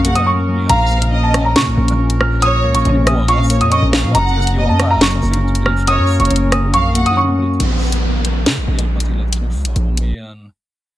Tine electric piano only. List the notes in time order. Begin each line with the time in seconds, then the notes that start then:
Already playing: F#2 F#3 A#3 C#4
0.05 A#3
0.26 C#4
0.48 F#3
0.69 A#2
0.91 A#3
1.13 C#4
1.34 C#4
1.56 A#2
1.77 A#3
1.99 C#4
2.20 F3
2.42 A#2
2.64 A#3
2.85 C#4
3.07 C#4
3.28 A#2
3.50 A#3
3.71 C#4
3.93 F3
4.15 F#2
4.36 A#3
4.58 C#4
4.79 C#4
5.01 F#2
5.23 A#3
5.44 C#4
5.66 F#3
5.87 F#2
6.09 A#3
6.30 C#4
6.52 C#4
6.74 F#2
6.95 A#3
7.17 C#4
7.38 F#3